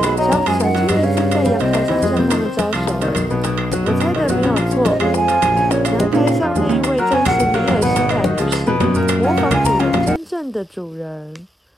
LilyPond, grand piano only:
\new Staff \with { instrumentName = "Grand piano" } { \time 4/4 \key bes \minor \tempo 4 = 212 <fis fis'>8 <dis' dis''>4 <gis gis'>4 <fis fis'>4 <cis cis'>8 | <des des'>4 <g g'>8 <c c'>4 <e e'>8 <gis gis'>8 <c c'>8 | <ees ees'>8 <c' c''>4 <f f'>4 <ees ees'>4 <ces ces'>8 | <b, b>4 <fis fis'>8 <b, b>4 <dis dis'>8 <fis fis'>8 <cis cis'>8 |
<f f'>8 <des' des''>4 <aes aes'>4 <f f'>4 <des des'>8 | <des des'>4 <aes aes'>8 <des des'>4 <f f'>8 <aes aes'>8 <des des'>8 | \key ees \minor r8 <ges ges' bes'>8 <des des' des''>8 <ges ges' bes'>4 <ges ges' bes'>4 <ces ces' ces''>8 | <ces ces' ces''>4 <ees ees' ges'>8 <f f' aes'>4 <ces ces' ces''>8 <ces ces' ces''>8 <bes, bes bes'>8~ |
<bes, bes bes'>8 <des des' f'>8 <bes, bes bes'>8 <des des' f'>4 <des des' f'>4 <bes, bes bes'>8 | }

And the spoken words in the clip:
小小精灵正在阳台上向他们招手。诶，我猜的没有错，阳台上那一位正是米尔斯坦女士，模仿主人真正的主人。